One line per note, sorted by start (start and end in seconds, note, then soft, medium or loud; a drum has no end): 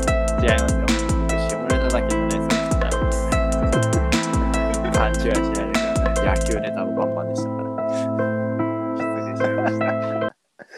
0.00 3.28 A3 medium
0.00 3.28 C4 medium
0.00 0.89 E4 medium
0.00 0.48 C5 loud
0.00 closed hi-hat medium
0.07 0.37 A1 loud
0.07 6.52 E3 medium
0.07 1.29 E5 loud
0.07 closed hi-hat medium
0.28 closed hi-hat medium
0.38 0.48 A1 loud
0.48 0.68 C2 loud
0.48 1.70 C5 medium
0.48 closed hi-hat soft
0.58 closed hi-hat medium
0.68 1.07 A1 loud
0.68 closed hi-hat medium
0.88 2.10 E4 medium
0.88 finger snap medium
0.88 snare loud
0.88 closed hi-hat soft
0.99 closed hi-hat medium
1.09 1.48 A1 loud
1.09 closed hi-hat medium
1.29 2.50 E5 loud
1.29 closed hi-hat medium
1.49 closed hi-hat medium
1.70 2.67 A1 loud
1.70 2.91 C5 loud
1.70 closed hi-hat medium
1.90 closed hi-hat medium
2.10 4.13 E4 medium
2.10 closed hi-hat medium
2.31 closed hi-hat medium
2.50 3.32 E5 loud
2.50 finger snap medium
2.50 snare loud
2.50 closed hi-hat medium
2.71 3.00 A1 loud
2.71 closed hi-hat medium
2.81 cross-stick loud
2.91 3.72 C5 loud
2.91 closed hi-hat medium
3.02 3.31 A1 loud
3.12 open hi-hat medium
3.32 3.61 A1 loud
3.32 6.53 A3 medium
3.32 6.53 C4 medium
3.32 4.53 E5 loud
3.32 closed hi-hat medium
3.52 closed hi-hat medium
3.62 3.72 A1 loud
3.73 3.92 A2 loud
3.73 4.94 C5 loud
3.73 closed hi-hat soft
3.83 closed hi-hat medium
3.93 4.12 C2 loud
3.93 closed hi-hat medium
4.12 5.35 E4 loud
4.12 finger snap medium
4.12 snare loud
4.12 closed hi-hat soft
4.23 closed hi-hat medium
4.33 4.92 A1 loud
4.33 closed hi-hat medium
4.54 5.75 E5 loud
4.54 closed hi-hat medium
4.74 closed hi-hat medium
4.94 5.91 A1 loud
4.94 6.16 C5 loud
4.94 closed hi-hat medium
5.14 closed hi-hat medium
5.35 7.37 E4 medium
5.35 closed hi-hat medium
5.55 closed hi-hat medium
5.74 6.56 E5 loud
5.74 finger snap medium
5.74 snare loud
5.74 closed hi-hat medium
5.96 6.25 A1 loud
5.96 closed hi-hat medium
6.06 cross-stick medium
6.16 6.96 C5 loud
6.16 closed hi-hat medium
6.26 6.55 A1 loud
6.36 closed hi-hat soft
6.36 open hi-hat medium
6.41 closed hi-hat medium
6.46 closed hi-hat medium
6.51 closed hi-hat medium
6.56 10.29 A2 medium
6.56 10.29 A3 medium
6.56 10.29 C4 medium
6.56 10.29 E4 medium
6.56 7.77 E5 loud
6.97 8.18 C5 medium
7.38 8.59 E4 medium
7.78 8.99 E5 medium
8.19 9.40 C5 medium
8.59 10.29 E4 medium
8.99 9.80 E5 medium
9.40 10.21 C5 medium
9.81 10.29 E5 loud
10.21 10.29 C5 medium